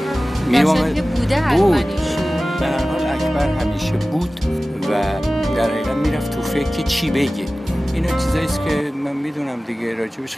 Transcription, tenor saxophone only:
Already playing: C#4
0.16 B3
1.60 D4
1.98 D#4
2.40 F4
2.61 D#4
4.83 D4
5.24 D#4
5.44 D4
5.85 C4
6.05 A#3
8.10 C4
8.51 D4

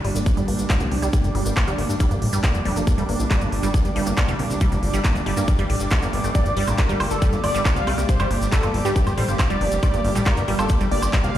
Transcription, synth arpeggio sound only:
0.05 G3
0.15 A#3
0.37 G3
0.48 A#3
0.70 G3
0.81 A#3
1.02 G3
1.13 A#3
1.35 G3
1.46 A#3
1.68 G3
1.78 A#3
2.00 G3
2.11 A#3
2.33 G3
2.44 A#3
2.65 G3
2.76 A#3
2.98 G3
3.09 A#3
3.31 G3
3.41 A#3
3.63 G3
3.74 A#3
3.96 G3
4.07 A#3
4.28 G3
4.39 A#3
4.61 G3
4.72 A#3
4.94 G3
5.04 A#3
5.26 G3
5.37 A#3
5.59 G3
5.70 G4
5.91 A3
6.02 A#3
6.24 A3
6.35 A#3
6.57 G3
6.68 A#3
6.89 G3
7.00 A#3
7.22 G3
7.33 A#3
7.55 G3
7.65 A#3
7.87 G3
7.98 A#3
8.20 G3
8.31 A#3
8.52 G3
8.63 A#3
8.85 G3
8.96 A#3
9.18 G3
9.28 A#3
9.50 G3
9.61 A#3
9.83 G3
9.94 A#3
10.15 G3
10.26 A#3
10.48 G3
10.59 A#3
10.81 G3
10.91 A#3
11.13 G3
11.24 A#3

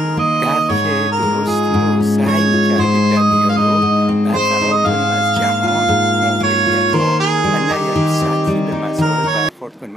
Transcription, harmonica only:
Already playing: A#4
0.19 D#5
0.71 C#5
1.11 A#4
1.48 G#4
2.28 C#5
2.80 C5
3.19 D#5
3.49 F5
3.57 D#5
4.34 C5
4.73 D#5
4.86 F5
5.67 F5
6.43 C#5
6.95 C5
7.20 G#4
7.73 G4
9.01 A#4
9.28 C#5

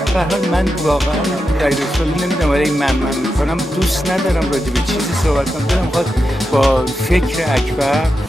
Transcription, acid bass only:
0.07 D4
0.20 D3
0.31 A3
0.43 D4
0.54 D3
0.67 F#3
0.78 D3
0.90 D4
1.01 D4
1.13 G#3
1.24 D4
1.37 G#3
1.48 D3
1.60 D3
1.71 D3
1.84 D3
1.95 D4
2.07 D3
2.18 A3
2.31 D4
2.42 D3
2.54 F#3
2.65 D3
2.77 D4
2.88 D4
3.01 G#3
3.12 D4
3.24 G#3
3.35 D3
3.48 D3
3.59 D3
3.71 D3
3.82 D4
3.95 D3
4.06 A3
4.18 D4
4.29 D3
4.42 F#3
4.53 D3
4.65 D4
4.76 D4
4.88 G#3
5.00 D4
5.12 G#3
5.23 A2
5.36 G#2
5.47 E3
5.59 A2
5.70 A1
5.82 A2
5.93 B2
6.06 A2
6.17 A2
6.29 G#2
6.40 B2
6.53 A2
6.64 A1
6.76 A2
6.87 B2
6.99 A2
7.10 A2
7.23 G#2
7.34 E3
7.46 A2
7.57 A1
7.70 A2
7.81 B2
7.93 A2
8.04 A2
8.17 G#2

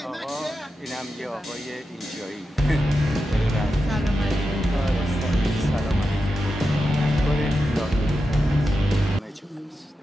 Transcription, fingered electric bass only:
2.58 D1
2.91 D1
3.32 A1
3.48 D1
3.73 D1
3.90 D1
4.06 G1
4.64 F1
5.33 A1
5.62 D1
5.91 G1
6.60 D1
7.18 D1
7.52 D1
7.92 A1
8.09 D1
8.33 D1
8.50 D1
8.67 G1

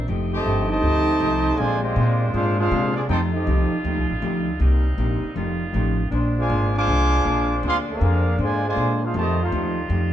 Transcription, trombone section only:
0.32 C3 D#3 A3
0.68 C3 A3 D#4
1.56 D3 F3 G#3
1.80 G#3 D4 G4
2.33 G#3 D4 F4
2.57 G#3 D4 F4
2.95 F3 G#3 D4
3.08 C4 D#4 G4
3.32 A3 C4 D#4
6.37 F3 G#3 D4
6.76 F3 G#3 D4
7.65 F3 G#3 C4
7.89 D3 F3 A#3
8.40 D3 F3 G#3
8.65 D3 F3 G#3
9.02 G#3 D4 F4
9.15 C3 D#3 A3
9.41 A3 C4 F4

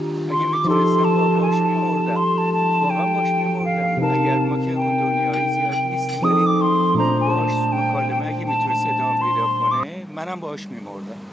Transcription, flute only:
0.32 C6
0.53 D6
0.68 C6
1.04 A5
1.42 A5
2.16 C6
2.38 A5
2.54 A5
2.90 G5
3.65 F5
4.02 A5
4.77 G5
6.24 D#6
6.46 D6
6.61 C6
6.98 A#5
7.21 A5
7.72 G5
8.11 G5
8.48 A5
8.69 A5
9.21 C6
9.71 D6
9.80 D#6

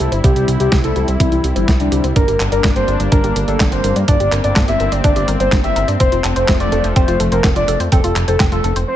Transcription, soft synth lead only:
Already playing: A4
0.24 G4
0.60 G4
0.84 A4
1.20 E4
1.56 E4
1.80 D4
2.16 A#4
2.52 A#4
2.76 C5
3.12 A#4
3.48 A4
3.72 C5
4.08 D5
4.44 D5
4.68 E5
5.04 D5
5.40 C5
5.64 E5
6.00 C5
6.36 C5
6.60 D5
6.96 C5
7.32 A#4
7.56 D5
7.92 A4
8.28 A4
8.52 A4
8.88 C5

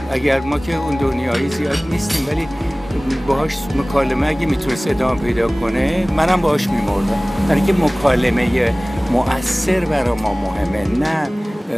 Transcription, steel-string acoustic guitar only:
Already playing: C#4
0.12 B3
0.32 C#4
0.52 B3
0.72 C#4
1.32 F#3
1.71 E3
1.91 G#3
2.31 C#4
2.91 B3
3.30 A3
3.50 C#4
3.70 B3
3.90 C#4
4.49 F#3
4.89 G#3
5.29 F#3
5.49 E4
6.09 C#4
6.48 B3
6.68 C#4
6.88 B3
7.08 C#4
7.67 F#3
8.07 E3
8.27 G#3
8.47 B3
8.67 C#4
9.26 B3
9.66 A3
9.86 C#4
10.06 B3
10.26 C#4
10.85 F#3
11.25 G#3

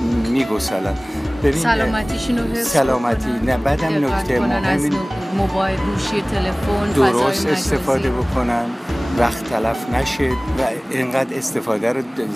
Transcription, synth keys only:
Already playing: A3 C#4 E4 F#4
1.81 A3 C#4 E4 F#4
4.35 A3 C#4 D4 F#4
6.62 F#3 G3 B3 D4
8.88 A3 C#4 E4 F#4

